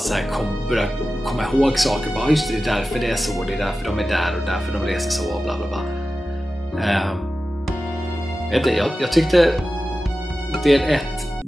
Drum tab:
CC |----------------|----------------|x---------------|
SD |----------------|----------------|----r-------r---|
FT |----------------|----------------|o-------o--o-o--|
BD |----------------|----------------|o-------o-o-----|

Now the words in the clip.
såhär kom, börja komma ihåg saker. Bara just det, det är därför det är så, det är därför de är där och därför de reser så och bla bla bla. Eh, jag, jag, jag tyckte del ett